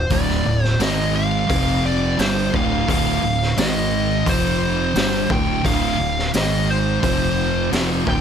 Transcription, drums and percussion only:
0.10 kick, open hi-hat
0.30 snare
0.64 snare
0.80 snare, open hi-hat
1.50 kick, open hi-hat
2.19 snare, open hi-hat
2.54 kick
2.88 kick, open hi-hat
3.42 snare
3.57 snare, open hi-hat
4.26 kick, open hi-hat
4.95 snare, open hi-hat
5.30 kick
5.65 kick, open hi-hat
6.19 snare
6.34 snare, open hi-hat
7.03 kick, open hi-hat
7.73 snare, open hi-hat
8.07 kick

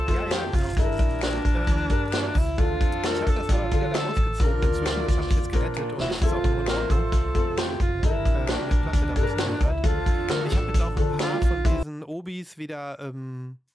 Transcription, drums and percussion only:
0.08 kick, closed hi-hat
0.31 finger snap, snare, closed hi-hat
0.53 kick, closed hi-hat
0.77 kick, closed hi-hat
0.99 kick, closed hi-hat
1.21 finger snap, snare, closed hi-hat
1.45 kick, closed hi-hat
1.67 kick, closed hi-hat
1.90 kick, closed hi-hat
2.12 finger snap, snare, closed hi-hat
2.35 kick, open hi-hat
2.58 kick, closed hi-hat
2.81 kick, closed hi-hat
3.04 finger snap, snare, closed hi-hat
3.27 kick, closed hi-hat
3.49 kick, closed hi-hat
3.71 kick, closed hi-hat
3.94 finger snap, snare, closed hi-hat
4.17 kick, closed hi-hat
4.40 kick, closed hi-hat
4.62 kick, closed hi-hat
4.85 finger snap, snare, closed hi-hat
5.08 kick, snare, closed hi-hat
5.21 snare
5.30 kick, closed hi-hat
5.53 kick, closed hi-hat
5.77 finger snap
6.00 snare
6.11 snare
6.21 kick, closed hi-hat
6.44 kick, closed hi-hat
6.66 finger snap, snare, closed hi-hat
6.90 kick, closed hi-hat
7.12 kick, closed hi-hat
7.35 kick, closed hi-hat
7.57 finger snap, snare, closed hi-hat
7.80 kick, closed hi-hat
8.03 kick, closed hi-hat
8.25 kick, closed hi-hat
8.47 finger snap, snare, closed hi-hat
8.71 kick, closed hi-hat
8.93 kick, closed hi-hat
9.16 kick, closed hi-hat
9.38 finger snap, snare, closed hi-hat
9.61 kick, closed hi-hat
9.84 kick, closed hi-hat
10.06 kick, closed hi-hat
10.29 finger snap, snare, closed hi-hat
10.52 kick, snare, closed hi-hat
10.74 kick, closed hi-hat
10.97 kick, closed hi-hat
11.19 finger snap, snare, closed hi-hat
11.42 kick, closed hi-hat
11.65 kick, closed hi-hat

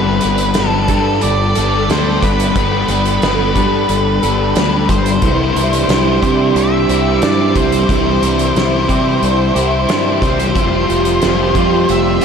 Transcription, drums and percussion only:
0.21 closed hi-hat
0.38 closed hi-hat
0.54 snare, closed hi-hat
0.88 kick, closed hi-hat
1.21 closed hi-hat
1.55 closed hi-hat
1.90 snare, closed hi-hat
2.23 kick, snare, closed hi-hat
2.40 closed hi-hat
2.56 kick, closed hi-hat
2.88 closed hi-hat
3.06 closed hi-hat
3.22 snare, closed hi-hat
3.56 kick, closed hi-hat
3.89 closed hi-hat
4.23 closed hi-hat
4.56 snare, closed hi-hat
4.89 kick, snare, closed hi-hat
5.06 closed hi-hat
5.22 kick, closed hi-hat
5.56 closed hi-hat
5.73 closed hi-hat
5.89 snare, closed hi-hat
6.23 kick, closed hi-hat
6.56 closed hi-hat
6.89 closed hi-hat
7.22 snare, closed hi-hat
7.55 kick, closed hi-hat
7.72 closed hi-hat
7.89 kick, closed hi-hat
8.23 closed hi-hat
8.39 closed hi-hat
8.56 snare, closed hi-hat
8.89 kick, closed hi-hat
9.23 closed hi-hat
9.56 closed hi-hat
9.89 snare, closed hi-hat
10.22 kick, snare, closed hi-hat
10.40 closed hi-hat
10.56 kick, closed hi-hat
10.90 closed hi-hat
11.05 closed hi-hat
11.22 snare, closed hi-hat
11.55 kick, closed hi-hat
11.89 closed hi-hat
12.21 closed hi-hat

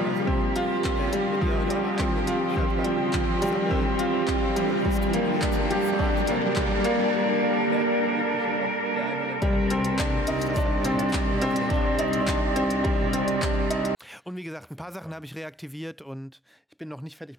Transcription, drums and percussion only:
0.28 kick
0.56 closed hi-hat
0.84 kick, clap
1.13 closed hi-hat
1.42 kick
1.70 closed hi-hat
1.99 kick, clap
2.27 closed hi-hat
2.56 kick
2.84 closed hi-hat
3.13 kick, clap
3.42 closed hi-hat
3.71 kick
3.99 closed hi-hat
4.28 kick, clap
4.56 closed hi-hat
4.85 kick
5.13 closed hi-hat
5.42 kick, clap
5.71 closed hi-hat
5.99 kick
6.27 closed hi-hat
6.56 kick, clap
6.84 closed hi-hat
9.42 kick, closed hi-hat
9.70 closed hi-hat
9.84 closed hi-hat
9.99 kick, clap, closed hi-hat
10.27 closed hi-hat
10.41 closed hi-hat
10.56 kick, closed hi-hat
10.84 closed hi-hat
10.99 closed hi-hat
11.13 kick, clap, closed hi-hat
11.42 closed hi-hat
11.56 closed hi-hat
11.70 kick, closed hi-hat
11.99 closed hi-hat
12.13 closed hi-hat
12.27 kick, clap, closed hi-hat
12.56 closed hi-hat
12.70 closed hi-hat
12.85 kick, closed hi-hat
13.13 closed hi-hat
13.28 closed hi-hat
13.42 kick, clap, closed hi-hat
13.71 closed hi-hat
13.85 closed hi-hat

